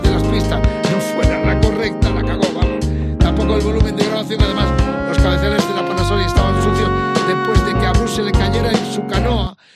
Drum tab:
HH |xxx-x-x-x-x-x-x-|xxx-x-o-x-x-x-x-|x-x-x-x-x-xxx-x-|
SD |----o-------o---|----o-------o---|----o-------o---|
BD |o--o--o-o-o--o--|o--o--o-o-o-----|o-----o-o-o-----|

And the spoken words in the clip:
de las pistas no fuera la correcta, la cagó, vamos. Tampoco el volumen de grabación, además, los cabeceles de la Panasonic estaban sucios después de que a Bruce se le cayera en su canoa